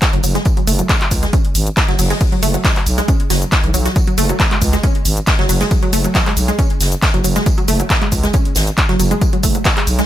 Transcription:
0.02 kick, snare, clap, closed hi-hat, tambourine, shaker
0.13 fm bass F#1, synth arpeggio sound F#3, closed hi-hat
0.23 fm bass F#1, synth arpeggio sound F#3, open hi-hat, tambourine, shaker
0.35 synth arpeggio sound G#3, snare, closed hi-hat, shaker
0.45 kick, closed hi-hat, tambourine, shaker
0.57 synth arpeggio sound F#3, closed hi-hat
0.67 fm bass F#1, synth arpeggio sound A3, open hi-hat, tambourine, shaker
0.79 synth arpeggio sound F#3, closed hi-hat, shaker
0.89 kick, snare, clap, closed hi-hat, tambourine, shaker
1.01 clap, closed hi-hat
1.11 fm bass C#2, kick, open hi-hat, tambourine, shaker
1.23 synth arpeggio sound G#3, snare, closed hi-hat, shaker
1.33 synth arpeggio sound C#4, kick, closed hi-hat, tambourine, shaker
1.45 closed hi-hat
1.55 fm bass G#1, open hi-hat, tambourine, shaker
1.67 closed hi-hat, shaker
1.77 kick, snare, clap, closed hi-hat, tambourine, shaker
1.88 fm bass F#1, synth arpeggio sound F#3, snare, closed hi-hat
1.99 fm bass F#1, synth arpeggio sound F#3, open hi-hat, shaker
2.10 synth arpeggio sound G#3, snare, closed hi-hat, shaker
2.20 kick, closed hi-hat, tambourine, shaker
2.32 synth arpeggio sound F#3, closed hi-hat
2.42 fm bass F#1, synth arpeggio sound A3, open hi-hat, tambourine, shaker
2.54 synth arpeggio sound F#3, closed hi-hat, shaker
2.65 kick, snare, clap, closed hi-hat, tambourine, shaker
2.76 clap, closed hi-hat
2.86 fm bass B1, open hi-hat, tambourine, shaker
2.98 synth arpeggio sound G#3, snare, closed hi-hat, shaker
3.08 synth arpeggio sound C#4, kick, closed hi-hat, tambourine, shaker
3.20 closed hi-hat
3.30 fm bass F#1, synth arpeggio sound F#3, snare, open hi-hat, tambourine, shaker
3.42 closed hi-hat, shaker
3.52 kick, snare, clap, closed hi-hat, tambourine, shaker
3.64 fm bass B1, synth arpeggio sound E3, closed hi-hat
3.74 fm bass B1, synth arpeggio sound F#3, open hi-hat, tambourine, shaker
3.85 synth arpeggio sound F#4, snare, closed hi-hat, shaker
3.96 kick, closed hi-hat, tambourine, shaker
4.07 synth arpeggio sound F#3, closed hi-hat
4.18 fm bass F#1, synth arpeggio sound A3, open hi-hat, tambourine, shaker
4.29 synth arpeggio sound F#3, closed hi-hat, shaker
4.40 kick, snare, clap, closed hi-hat, tambourine, shaker
4.51 synth arpeggio sound G#3, clap, closed hi-hat
4.62 fm bass C#2, kick, open hi-hat, tambourine, shaker
4.73 synth arpeggio sound G#3, snare, closed hi-hat, shaker
4.83 synth arpeggio sound C#4, kick, closed hi-hat, tambourine, shaker
4.95 closed hi-hat
5.05 fm bass G#1, open hi-hat, tambourine, shaker
5.17 closed hi-hat, shaker
5.27 kick, snare, clap, closed hi-hat, tambourine, shaker
5.39 fm bass F#1, synth arpeggio sound F#3, snare, closed hi-hat
5.49 fm bass F#1, synth arpeggio sound F#3, open hi-hat, shaker
5.60 synth arpeggio sound G#3, snare, closed hi-hat, shaker
5.71 kick, closed hi-hat, tambourine, shaker
5.83 synth arpeggio sound F#3, closed hi-hat
5.93 fm bass F#1, synth arpeggio sound A3, open hi-hat, tambourine, shaker
6.04 synth arpeggio sound F#3, closed hi-hat, shaker
6.14 kick, snare, clap, closed hi-hat, tambourine, shaker
6.26 synth arpeggio sound G#3, clap, closed hi-hat
6.37 fm bass B1, open hi-hat, tambourine, shaker
6.48 synth arpeggio sound G#3, snare, closed hi-hat, shaker
6.59 synth arpeggio sound C#4, kick, closed hi-hat, tambourine, shaker
6.70 closed hi-hat
6.80 fm bass F#1, snare, open hi-hat, tambourine, shaker
6.92 closed hi-hat, shaker
7.02 kick, snare, clap, closed hi-hat, tambourine, shaker
7.13 fm bass F#1, synth arpeggio sound F#3, closed hi-hat
7.24 fm bass F#1, synth arpeggio sound F#3, open hi-hat, tambourine, shaker
7.36 synth arpeggio sound G#3, snare, closed hi-hat, shaker
7.46 kick, closed hi-hat, tambourine, shaker
7.58 synth arpeggio sound F#3, closed hi-hat
7.68 fm bass F#1, synth arpeggio sound A3, open hi-hat, tambourine, shaker
7.80 synth arpeggio sound F#3, closed hi-hat, shaker
7.90 kick, snare, clap, closed hi-hat, tambourine, shaker
8.02 synth arpeggio sound G#3, clap, closed hi-hat
8.12 fm bass C#2, kick, open hi-hat, tambourine, shaker
8.23 synth arpeggio sound G#3, snare, closed hi-hat, shaker
8.33 synth arpeggio sound C#4, kick, closed hi-hat, tambourine, shaker
8.45 closed hi-hat
8.55 fm bass G#1, snare, open hi-hat, tambourine, shaker
8.67 closed hi-hat, shaker
8.78 kick, clap, closed hi-hat, tambourine, shaker
8.89 fm bass F#1, synth arpeggio sound F#3, snare, closed hi-hat
9.00 fm bass F#1, synth arpeggio sound F#3, open hi-hat, tambourine, shaker
9.11 synth arpeggio sound G#3, closed hi-hat, shaker
9.21 kick, closed hi-hat, tambourine, shaker
9.33 synth arpeggio sound F#3, closed hi-hat
9.43 fm bass F#1, synth arpeggio sound A3, kick, open hi-hat, tambourine, shaker
9.55 synth arpeggio sound F#3, closed hi-hat, shaker
9.64 kick, snare, clap, closed hi-hat, tambourine, shaker
9.76 synth arpeggio sound G#3, clap, closed hi-hat
9.87 fm bass B1, open hi-hat, tambourine, shaker
9.98 synth arpeggio sound G#3, snare, closed hi-hat, shaker

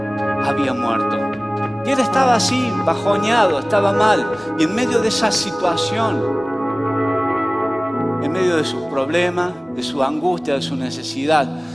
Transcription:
Already playing: synth keys G#3, ambient pad C#4 G#4 C#5 G#5
0.18 shaker
0.41 shaker
0.64 kick, shaker
1.11 shaker
1.33 kick, shaker
1.57 shaker
1.66 ambient pad D#4, kick
2.03 shaker
2.12 synth keys F#3
2.26 ambient pad B4, shaker
2.49 kick, shaker
2.81 kick
2.95 shaker
3.04 synth keys D#3
3.18 shaker
3.41 shaker
3.50 kick
3.64 shaker
3.87 shaker
4.10 shaker
4.33 kick, shaker
4.66 kick
4.80 shaker
5.03 kick, shaker
5.26 shaker
5.35 synth keys C#3, ambient pad C#4, kick
5.44 ambient pad F#4
5.51 ambient pad A4
5.56 ambient pad E5

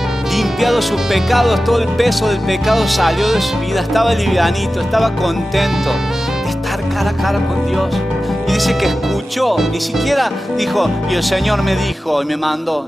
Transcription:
Already playing: fingered electric bass C2, grand piano G3 G4 G5
0.04 trumpet A#4, cowbell, high conga, low agogo, long guiro
0.23 grand piano A#3 A#4 C5, trumpet G4, high conga
0.41 grand piano G3 G4 G5, trumpet F#4, cowbell, high conga, low agogo, short guiro
0.59 fingered electric bass A1, grand piano C#4 C#5 E5, trumpet D#4, cowbell, high conga, low agogo, short guiro
0.78 trumpet E4, cowbell, long guiro
0.96 fingered electric bass F#1, grand piano C#4 C#5 E5, trumpet G4, cowbell, high conga, low agogo
1.14 fingered electric bass E1, trumpet F#4, cowbell, high conga, low agogo, short guiro
1.32 grand piano G3 G4 G5, trumpet D4, cowbell, high conga, low agogo, short guiro
1.50 grand piano G3 G4 G5, cowbell, high conga, low agogo, long guiro
1.69 grand piano B3 B4 D5, high conga, low agogo
1.87 cowbell, high conga, low agogo, short guiro
2.06 fingered electric bass A1, grand piano G3 G4 G5, cowbell, high conga, short guiro
2.24 cowbell, high conga, low conga, low agogo, long guiro
2.43 grand piano G3 G4 G5, high conga, low conga
2.61 fingered electric bass C2, trumpet A4, cowbell, high conga, low agogo, short guiro
2.79 grand piano G3 G4 G5, high conga, low agogo, short guiro
2.97 cowbell, high conga, low agogo, long guiro
3.16 grand piano A#3 A#4 C5, trumpet A#4, high conga
3.34 grand piano G3 G4 G5, trumpet C5, cowbell, high conga, low agogo, short guiro
3.52 fingered electric bass A1, grand piano C#4 C#5 E5, cowbell, high conga, low agogo, short guiro
3.71 cowbell, high conga, long guiro
3.89 grand piano C#4 C#5 E5, cowbell, high conga, high timbale, low agogo
4.07 fingered electric bass E1, cowbell, high conga, low agogo, short guiro
4.26 grand piano G3 G4 G5, cowbell, high conga, low timbale, low agogo, short guiro
4.44 grand piano G3 G4 G5, cowbell, high conga, low agogo, long guiro
4.62 grand piano B3 B4 D5, high conga, low agogo
4.80 cowbell, high conga, low agogo, short guiro
4.99 fingered electric bass A1, grand piano G3 G4 G5, cowbell, high conga, short guiro
5.17 cowbell, high conga, low conga, low agogo, long guiro
5.36 grand piano G3 G4 G5
5.53 fingered electric bass C2, trumpet A4, cowbell, high conga, low agogo, short guiro
5.72 grand piano G3 G4 G5, high conga, low agogo, short guiro
5.90 cowbell, low agogo, long guiro
6.09 grand piano A#3 A#4 C5, trumpet A#4, high conga
6.27 grand piano G3 G4 G5, trumpet C5, cowbell, high conga, low agogo, short guiro
6.45 fingered electric bass A1, grand piano C#4 C#5 E5, cowbell, high conga, low agogo, short guiro
6.64 cowbell, high conga, long guiro
6.82 fingered electric bass F#1, grand piano C#4 C#5 E5, cowbell, high conga, low agogo
7.00 fingered electric bass E1, cowbell, high conga, low timbale, low agogo, short guiro
7.19 grand piano G3 G4 G5, cowbell, high conga, low agogo, short guiro
7.37 grand piano G3 G4 G5, cowbell, low agogo, long guiro
7.55 grand piano B3 B4 D5, high conga, low agogo
7.73 cowbell, high conga, low agogo, short guiro
7.91 fingered electric bass A1, grand piano G3 G4 G5, cowbell, high conga, short guiro
8.10 cowbell, high conga, low conga, low agogo, long guiro
8.29 grand piano G3 G4 G5, high conga, low conga
8.47 fingered electric bass C2, trumpet E5, cowbell, high conga, low agogo, short guiro
8.66 grand piano G3 G4 G5, high conga, low agogo, short guiro
8.84 fingered electric bass C2, grand piano G4 A#4 C5, trumpet E5, cowbell, high conga, high timbale, long guiro
9.02 fingered electric bass C2, grand piano G4 A#4 C5, trumpet E5, cowbell, high conga, high timbale, long guiro
9.57 fingered electric bass A1, grand piano E4 G4 A4, trumpet E5, cowbell, high conga, high timbale, long guiro
9.93 fingered electric bass A1, grand piano E4 G4 A4, trumpet E5, cowbell, high conga, high timbale, long guiro
10.30 grand piano G3 G4 G5, cowbell, high conga, low agogo, long guiro
10.49 grand piano B3 B4 D5, high conga, low agogo
10.67 cowbell, high conga, low agogo, short guiro
10.85 fingered electric bass A1, grand piano G3 G4 G5, cowbell, high conga, short guiro
11.03 cowbell, high conga, low conga, low agogo, long guiro
11.22 grand piano G3 G4 G5, high conga
11.40 fingered electric bass C2, cowbell, high conga, low agogo, short guiro
11.58 grand piano G3 G4 G5, high conga, low agogo, short guiro
11.76 cowbell, low agogo, long guiro

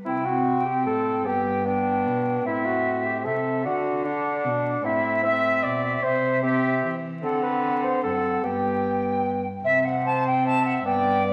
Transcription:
0.06 cello C3, bassoon C4, cornet E4, recorder G5
0.25 cornet F#4
0.65 cornet G4
0.85 cello A2, cornet A4
1.25 cello G2, bassoon B3, cornet G4, recorder G5
1.65 bassoon B3, cornet D4, recorder G5
2.06 cello B2
2.45 cello A2, bassoon C4, cornet E4, recorder E5
2.66 cornet F#4
3.05 cornet G4
3.25 cello C3, bassoon C4, cornet A4, recorder E5
3.64 cello D3, bassoon D4, cornet F#4, recorder F#5
4.04 bassoon D4, cornet D4, recorder F#5
4.45 cello B2
4.84 cello A2, bassoon C4, cornet E4, recorder E5
5.23 bassoon C4, cornet E5, recorder E5
5.63 cello B2, cornet D5
6.03 cello C3, bassoon C4, cornet C5, recorder E5
6.43 bassoon C4, cornet G4, recorder E5
6.83 cello E3
7.22 cello D3, bassoon C4, cornet A4, recorder F#5
7.43 cornet B4
7.83 cornet C5
8.03 cello F#2, bassoon C4, cornet A4, recorder F#5
8.43 cello G2, bassoon B3, cornet G4, recorder G5
9.64 cello C3, bassoon C4, recorder E5
9.84 recorder F#5
10.05 cornet C5, recorder A5
10.26 recorder G5
10.45 cornet E5, recorder A5
10.65 recorder F#5
10.84 cello G2, bassoon B3, cornet D5, recorder G5
11.24 bassoon B3, recorder D5

